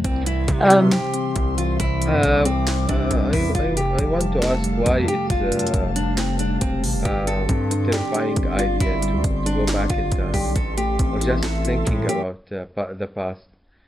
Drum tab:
HH |x--x--x--x--x--x--x--x--|x--x--x--x--x--x--x--o--|x--x--x--x--x--x--x--x--|x--xxxx--x--x--x--x--o--|
CP |------------x-----------|------------x-----------|------------x-----------|------------x-----------|
SD |------------o-----------|------------o-----------|------------o-----------|------------o-----------|
BD |o-----o-----------o-----|o-----o--------o--o--o--|o-----o-----------o-----|o-----o-----------o-----|

HH |x--x--x--x--x--x--x--x--|x--x--x--x--x--x--x--o--|x--x--x--x--x--x--x--x--|
CP |------------x-----------|------------x-----------|------------x-----------|
SD |------------o-----------|------------o-----------|------------o-----------|
BD |o-----o-----------o-----|o-----o--------o--o--o--|o-----o-----------o-----|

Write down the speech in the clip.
Um, Uh, uh, I, I, I want to ask why it's uh, um, a terrifying idea to, to go back in time or just thinking about uh, pa- the past.